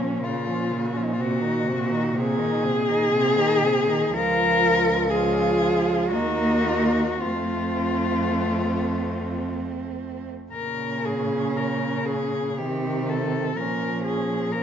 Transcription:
0.00 4.09 A#2 medium
0.00 0.22 F3 soft
0.00 0.21 C#4 soft
0.00 0.26 C#4 medium
0.22 0.49 C#3 medium
0.22 0.49 A#3 medium
0.22 0.89 F4 medium
0.47 0.73 F3 soft
0.47 0.71 C#4 soft
0.69 0.96 C#3 soft
0.69 0.94 A#3 soft
0.88 0.99 F#4 medium
0.93 1.18 F3 soft
0.93 1.17 C#4 medium
0.97 1.06 F4 medium
1.04 1.15 D#4 medium
1.13 1.23 F4 medium
1.18 1.42 C3 soft
1.18 1.43 C4 medium
1.18 2.20 F#4 medium
1.41 1.67 D#3 soft
1.41 1.68 D#4 soft
1.65 1.91 C3 soft
1.65 1.93 C4 soft
1.90 2.14 D#3 soft
1.90 2.15 D#4 soft
2.14 2.40 C3 medium
2.14 2.40 C4 medium
2.14 4.15 G#4 loud
2.38 2.66 D#3 medium
2.38 2.65 D#4 medium
2.63 2.90 C3 soft
2.63 2.90 C4 medium
2.89 3.11 D#3 soft
2.89 3.12 D#4 medium
3.12 3.38 C3 medium
3.12 3.40 C4 medium
3.36 3.64 D#3 medium
3.36 3.66 D#4 medium
3.63 3.88 C3 medium
3.63 3.90 C4 medium
3.87 4.11 D#3 medium
3.87 4.13 D#4 medium
4.12 6.16 C#2 medium
4.12 5.06 F3 medium
4.12 5.07 F4 medium
4.12 5.11 A#4 loud
5.10 6.14 F3 medium
5.10 6.15 F4 medium
5.10 6.11 G#4 medium
6.11 7.24 D#2 medium
6.11 7.24 A#3 medium
6.11 7.22 D#4 medium
6.11 7.23 F#4 loud
7.22 10.32 F2 medium
7.22 10.32 A3 medium
7.22 10.28 C4 medium
7.22 9.44 F4 medium
10.52 12.61 A#2 medium
10.52 12.61 C#3 medium
10.52 12.56 C#4 medium
10.52 11.07 A#4 medium
11.06 11.58 G#4 medium
11.56 12.07 A#4 medium
12.06 12.60 G#4 medium
12.58 13.58 C3 medium
12.58 13.57 D#3 medium
12.58 13.61 C4 medium
12.58 13.10 G4 medium
13.09 13.59 A4 medium
13.57 14.62 A#2 medium
13.57 14.62 F3 medium
13.57 14.54 C#4 soft
13.57 14.05 A#4 medium
14.05 14.54 G#4 medium
14.52 14.62 C#4 medium
14.52 14.62 A#4 medium

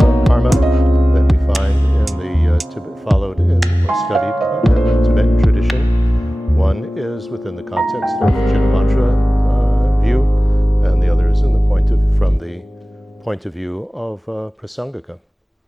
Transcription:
0.00 0.24 A#1 medium
0.00 0.51 B2 medium
0.00 0.52 A#3 medium
0.00 0.53 D#4 medium
0.00 0.53 C#5 medium
0.00 kick loud
0.26 0.50 B1 medium
0.26 kick loud
0.49 2.03 C#2 loud
0.49 4.60 C#3 medium
0.49 4.62 C4 medium
0.49 kick loud
0.49 closed hi-hat medium
0.54 4.63 F4 medium
0.54 0.60 C#5 medium
0.62 3.64 D#5 medium
1.30 kick medium
1.55 finger snap loud
1.55 closed hi-hat medium
2.07 2.18 D#2 soft
2.07 closed hi-hat medium
2.34 2.57 D#2 medium
2.60 closed hi-hat medium
3.11 3.21 F2 soft
3.11 kick medium
3.37 3.85 F2 medium
3.62 finger snap loud
3.62 closed hi-hat medium
3.89 4.13 G#5 medium
3.89 4.13 C6 medium
4.15 4.39 C#5 medium
4.15 4.39 F5 medium
4.41 4.75 C5 medium
4.41 4.89 D#5 medium
4.63 6.17 A#1 loud
4.63 8.23 A#2 medium
4.63 8.24 A3 medium
4.63 kick loud
4.67 8.25 D4 medium
4.67 4.74 B4 medium
4.76 8.29 C5 medium
5.43 kick medium
5.70 finger snap loud
6.22 6.32 D2 soft
6.48 6.71 D2 medium
7.77 8.00 A#5 medium
8.02 8.26 G5 medium
8.22 12.29 G#2 medium
8.26 12.35 G#1 loud
8.26 12.33 G3 medium
8.26 kick medium
8.26 crash medium
8.30 12.38 C4 medium
8.35 12.42 A#4 medium

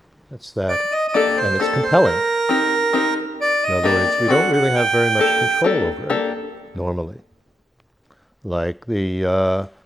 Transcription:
0.69 0.93 D5 medium
0.92 1.07 D#5 medium
1.08 1.15 D#5 medium
1.13 1.38 A#3 soft
1.13 1.38 D4 soft
1.13 1.39 G4 medium
1.13 1.39 A4 medium
1.13 1.39 D5 medium
1.37 1.61 C5 medium
1.59 1.83 A#3 soft
1.59 1.84 D4 soft
1.59 1.84 G4 soft
1.59 1.84 A4 medium
1.59 1.84 A4 soft
1.83 2.06 C5 medium
2.05 3.14 A#4 medium
2.49 2.73 C4 soft
2.49 2.73 D#4 soft
2.49 2.74 G4 soft
2.49 2.74 A#4 medium
2.93 3.17 C4 medium
2.93 3.18 D#4 medium
2.93 3.18 G4 soft
2.93 3.18 A#4 medium
3.41 3.64 D5 medium
3.64 3.86 D#5 medium
3.83 4.07 A#3 medium
3.83 4.08 D4 medium
3.83 4.08 G4 soft
3.83 4.08 A#4 medium
3.83 4.31 D5 medium
4.28 4.52 C4 soft
4.28 4.52 D4 soft
4.28 4.53 F#4 soft
4.28 4.53 A4 soft
4.28 4.51 F#5 medium
4.53 4.75 F#5 medium
4.75 5.61 G5 medium
5.19 5.43 A#3 soft
5.19 5.43 D4 soft
5.19 5.43 G4 soft
5.19 5.43 A4 medium
5.64 5.88 A#3 medium
5.64 5.88 D4 medium
5.64 5.89 G4 soft
5.64 5.89 A4 medium
6.10 6.32 A#3 medium
6.10 6.32 D4 soft
6.10 6.32 G4 medium
6.10 6.32 A4 medium

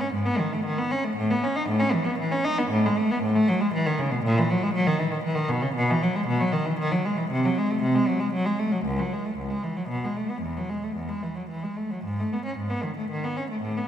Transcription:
0.01 0.13 C#4 medium
0.13 0.26 G#2 medium
0.26 0.39 B3 medium
0.39 0.52 D#3 medium
0.53 0.65 A3 medium
0.65 0.78 D#3 medium
0.78 0.91 B3 medium
0.91 1.04 C#4 medium
1.04 1.17 A3 medium
1.16 1.29 A2 medium
1.31 1.43 B3 medium
1.44 1.55 C#4 medium
1.56 1.68 D#4 medium
1.68 1.80 A2 medium
1.80 1.92 C#4 medium
1.93 2.05 E3 medium
2.06 2.18 B3 medium
2.18 2.31 E3 medium
2.32 2.44 C#4 medium
2.44 2.57 D#4 medium
2.58 2.71 B3 medium
2.71 2.83 A2 loud
2.86 2.98 G#3 medium
2.98 3.10 A3 medium
3.11 3.23 B3 medium
3.23 3.34 A2 medium
3.36 3.48 A3 medium
3.48 3.60 F#3 medium
3.61 3.73 G#3 medium
3.74 3.85 E3 medium
3.86 3.98 D#3 medium
3.99 4.11 C#3 medium
4.11 4.23 B2 medium
4.24 4.36 A#2 loud
4.38 4.49 E3 medium
4.51 4.62 F#3 medium
4.63 4.75 G#3 medium
4.74 4.86 F#3 loud
4.87 4.99 D#3 medium
4.99 5.11 E3 medium
5.12 5.24 D#3 medium
5.24 5.36 E3 loud
5.35 5.48 D#3 medium
5.49 5.62 B2 medium
5.62 5.76 C#3 medium
5.75 5.88 B2 loud
5.91 6.03 E3 medium
6.03 6.15 F#3 medium
6.16 6.28 G#3 medium
6.27 6.40 B2 medium
6.40 6.53 F#3 medium
6.53 6.66 D#3 medium
6.66 6.79 E3 medium
6.79 6.91 D#3 medium
6.91 7.04 F#3 medium
7.05 7.17 G#3 medium
7.18 7.30 E3 medium
7.30 7.42 C3 medium
7.45 7.56 F#3 medium
7.58 7.69 G#3 medium
7.71 7.82 A3 medium
7.82 7.94 C3 medium
7.95 8.07 G#3 medium
8.08 8.20 F#3 medium
8.20 8.33 G#3 medium
8.33 8.45 F#3 medium
8.46 8.58 G#3 medium
8.59 8.72 A3 medium
8.72 8.85 F#3 medium
8.85 8.98 C#2 medium
8.99 9.12 F#3 medium
9.13 9.25 G#3 medium
9.26 9.38 A3 medium
9.37 9.50 C#2 medium
9.50 9.63 G#3 medium
9.63 9.76 E3 medium
9.77 9.89 F#3 medium
9.89 10.01 B2 medium
10.04 10.16 G#3 medium
10.17 10.29 A3 medium
10.30 10.42 B3 medium
10.41 10.54 E2 medium
10.57 10.69 F#3 medium
10.70 10.82 G#3 medium
10.84 10.96 A3 medium
10.96 11.09 E2 medium
11.09 11.22 G#3 medium
11.23 11.36 E3 medium
11.36 11.49 F#3 soft
11.49 11.62 E3 medium
11.63 11.77 G#3 soft
11.76 11.90 A3 soft
11.90 12.04 F#3 soft
12.04 12.18 G#2 medium
12.20 12.32 A3 medium
12.33 12.45 B3 medium
12.45 12.57 C#4 medium
12.57 12.70 G#2 medium
12.70 12.83 B3 medium
12.83 12.96 D#3 medium
12.97 13.09 A3 medium
13.10 13.22 D#3 medium
13.24 13.36 B3 medium
13.36 13.49 C#4 medium
13.50 13.62 A3 medium
13.62 13.74 A2 medium
13.77 13.88 B3 medium

